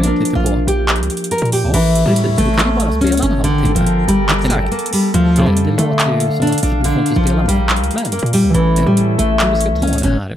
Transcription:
<<
  \new Staff \with { instrumentName = "Flute section" } { \time 4/4 \key a \phrygian \tempo 4 = 141 << { r1 | <cis' e''>1 | <bes' g''>1 | <d' f''>1~ |
<d' f''>1 | <cis' e''>1 | } \\ { r1 | a'1~ | a'1~ | a'1 |
bes'1 | a'1 | } >> }
  \new Staff \with { instrumentName = "Harp" } { \time 4/4 \key a \phrygian <f bes d' bes'>1 | r1 | r1 | r1 |
r1 | <e a cis' a'>1 | }
  \new Staff \with { instrumentName = "Nylon-string guitar" } { \time 4/4 \key a \phrygian d'8. f'8. g'4. bes'8 g'8 | e8. g8. a4. cis'8 cis'8 | d8. f8. g4. bes8 g8 | f8. g8. a4. d'8 d'8 |
d8. f8. g4. bes8 g8 | e8. g8. a4. cis'8 cis'8 | }
  \new Staff \with { instrumentName = "808-style bass" } { \clef bass \time 4/4 \key a \phrygian bes,,16 r8 bes,,8. bes,,8. cis,16 r8. bes,8 cis,16 | a,,8. a,8. a,,4~ a,,16 cis,8. g,,8 | a,,16 g,,16 g,,16 g,,8. g,,4. r4 | d,8. f,8 a,16 d2 bes,,8~ |
bes,,16 r8 bes,,8. bes,,8. cis,16 r8. bes,8 cis,16 | a,,8. a,8. a,,4~ a,,16 cis,8. g,,8 | }
  \new DrumStaff \with { instrumentName = "Drums" } \drummode { \time 4/4 hh8 hh8 hh8 hh8 \tuplet 3/2 { <hc hh>16 hh16 hh16 hh16 hh16 hh16 hh16 hh16 hh16 hho16 r16 r16 } | <cymc hh>8 hh8 hh8 hh8 <hc hh>8 hh8 hh32 hh32 hh32 hh32 hh8 | hh8 hh16 hh16 hh8 hh8 <hc hh>8 hh8 \tuplet 3/2 { hh16 hh16 hh16 hho16 r16 r16 } | hh8 hh8 hh8 hh8 <hc hh>8 hh8 hh32 hh32 hh32 hh32 hh8 |
hh8 hh8 hh8 hh8 \tuplet 3/2 { <hc hh>16 hh16 hh16 hh16 hh16 hh16 hh16 hh16 hh16 hho16 r16 r16 } | hh8 hh8 hh8 hh8 <hc hh>8 hh8 hh32 hh32 hh32 hh32 hh8 | }
>>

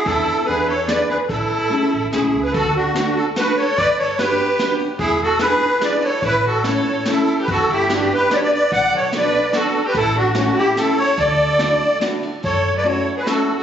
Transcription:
<<
  \new Staff \with { instrumentName = "Accordion" } { \time 3/4 \key a \major \tempo 4 = 145 a'4 b'8 cis''8 d''8 b'8 | a'2 gis'8. b'16 | \key d \major a'8 fis'8 fis'8 a'8 b'8 cis''8 | d''8 cis''8 b'4. r8 |
gis'8 a'8 b'4 d''8 cis''8 | b'8 a'8 cis''4 a'8. b'16 | a'8 g'8 g'8 b'8 d''32 cis''32 d''16 d''8 | fis''8 cis''8 d''4 a'8. b'16 |
a'8 fis'8 fis'8 g'8 a'8 cis''8 | d''2 r4 | \key fis \minor cis''8. d''16 cis''8. b'16 a'8. a'16 | }
  \new Staff \with { instrumentName = "Violin" } { \time 3/4 \key a \major e'4 gis'8 a'8 b'8 gis'8 | e'2 e'8. gis'16 | \key d \major fis'8 d'8 d'8 fis'8 fis'8 a'8 | b'8 a'8 g'4. r8 |
e'8 fis'8 gis'4 b'8 a'8 | e'8 fis'8 a'4 e'8. g'16 | fis'8 e'8 d'8 g'8 b'32 a'32 b'16 b'8 | d''8 a'8 b'4 fis'8. g'16 |
e'8 d'8 cis'8 e'8 e'8 a'8 | a'2 r4 | \key fis \minor a'8. b'16 a'8. gis'16 fis'8. fis'16 | }
  \new Staff \with { instrumentName = "Hollow-body jazz guitar" } { \time 3/4 \key a \major <b d' e' a'>4 <b d' e' gis'>8 r8 <b d' e' gis'>8 r8 | r4 <a cis' e' gis'>8 r8 <a cis' e' gis'>8 r8 | \key d \major r4 <a d' fis' a'>8 r8 <a d' fis' a'>8 r8 | r4 <b d' fis' g'>8 r8 <b d' fis' g'>8 r8 |
r4 <b d' e' gis'>8 r8 <b d' e' gis'>8 r8 | r4 <a cis' e' a'>8 r8 <a cis' e' a'>8 r8 | r4 <b d' fis' g'>8 r8 <b d' fis' g'>8 r8 | r4 <b d' fis' a'>8 r8 <b d' fis' a'>8 r8 |
r4 <a cis' e' a'>8 r8 <a cis' e' a'>8 r8 | r4 <a d' e' fis'>8 r8 <a d' e' fis'>8 r8 | \key fis \minor r4 <a cis' e' fis'>8 r8 <a cis' e' fis'>8 r8 | }
  \new Staff \with { instrumentName = "Upright bass" } { \clef bass \time 3/4 \key a \major e,8 r8 e,2 | a,,8 r4 a,,8 b,,8 cis,8 | \key d \major d,2 r4 | g,,2 r4 |
e,,2 r4 | a,,2 r4 | g,,2 r4 | b,,2 r4 |
a,,2 r4 | d,2 r4 | \key fis \minor fis,2 r4 | }
  \new DrumStaff \with { instrumentName = "Drums" } \drummode { \time 3/4 <hh bd>4 hh4 <hh sn>4 | <hh bd>4 hh4 <hh sn>4 | <bd cymr>4 <cymr sn>4 <cymr sn>8 cymr8 | <bd cymr>4 <cymr sn>4 <cymr sn>8 cymr8 |
<bd cymr>4 <cymr sn>4 <cymr sn>8 cymr8 | <bd cymr>4 <cymr sn>4 <cymr sn>8 cymr8 | <bd cymr>4 <cymr sn>4 <cymr sn>8 cymr8 | <bd cymr>4 <cymr sn>4 <cymr sn>8 cymr8 |
<bd cymr>4 <cymr sn>4 <cymr sn>8 cymr8 | <bd cymr>4 <cymr sn>4 <cymr sn>8 cymr8 | <hh bd>4 hh4 <hh sn>4 | }
>>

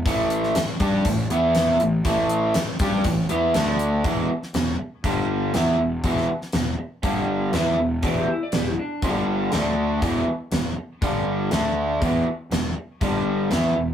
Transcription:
<<
  \new Staff \with { instrumentName = "Electric slide guitar" } { \time 4/4 \key a \major \tempo 4 = 120 r1 | r1 | r1 | r1 |
d''16 g'16 e'16 d''16 g'16 e'16 d'8 r2 | r1 | r1 | }
  \new Staff \with { instrumentName = "Overdriven electric guitar" } { \clef bass \time 4/4 \key a \major <a, e a>4 r8 <g d' g'>8 <a, e>8 <e b e'>4 <a, e>8 | <a, e a>4 r8 <g d' g'>8 <a, e>8 <e b e'>8 <d a d'>4 | <e, b, e>8 r8 <e, b,>8 r8 <g, d g>4 <e b e'>8 <e, b,>8 | <e, b, e>8 r8 <e, b,>8 r8 <g, d g>4 <e b e'>8 <e, b,>8 |
<e, b, e>8 r8 <e, b,>8 r8 <g, d g>4 <d a d'>4 | <e, b, e>8 r8 <e, b,>8 r8 <g, d g>4 <d a d'>4 | <e, b, e>8 r8 <e, b,>8 r8 <g, d g>4 <e b e'>8 <e, b,>8 | }
  \new Staff \with { instrumentName = "Overdriven electric guitar" } { \clef bass \time 4/4 \key a \major <a, e a>4 r8 <g d' g'>8 <a, e>8 <e b e'>4 <a, e>8 | <a, e a>4 r8 <g d' g'>8 <a, e>8 <e b e'>8 <d a d'>4 | <e, b, e>8 r8 <e, b,>8 r8 <g, d g>4 <e b e'>8 <e, b,>8 | <e, b, e>8 r8 <e, b,>8 r8 <g, d g>4 <e b e'>8 <e, b,>8 |
<e, b, e>8 r8 <e, b,>8 r8 <g, d g>4 <d a d'>4 | <e, b, e>8 r8 <e, b,>8 r8 <g, d g>4 <d a d'>4 | <e, b, e>8 r8 <e, b,>8 r8 <g, d g>4 <e b e'>8 <e, b,>8 | }
  \new Staff \with { instrumentName = "Picked electric bass" } { \clef bass \time 4/4 \key a \major a,,4 r8 g,8 a,,8 e,4 a,,8 | a,,4 r8 g,8 a,,8 e,8 d,4 | e,,8 r8 e,,8 r8 g,,4 e,8 e,,8 | e,,8 r8 e,,8 r8 g,,4 e,8 e,,8 |
e,,8 r8 e,,8 r8 g,,4 d,4 | e,,8 r8 e,,8 r8 g,,4 d,4 | e,,8 r8 e,,8 r8 g,,4 e,8 e,,8 | }
  \new DrumStaff \with { instrumentName = "Drums" } \drummode { \time 4/4 <hh bd>8 hh16 sn16 <hh sn>8 <hh bd>8 <hh bd>8 hh8 <hh sn>8 hh8 | <hh bd>8 hh8 <hh sn>8 <hh bd sn>8 <hh bd>8 hh8 <hh sn>8 hh8 | <hh bd>8. sn16 <hh sn>4 <hh bd>4 <hh sn>4 | <hh bd>16 sn8 sn16 <hh sn>4 <hh bd>4 <hh sn>4 |
<hh bd>4 <hh sn>4 <hh bd>4 <hh sn>4 | <hh bd>4 <hh sn>4 <hh bd>4 <hh sn>4 | <hh bd>4 <hh sn>4 <hh bd>4 <hh sn>4 | }
>>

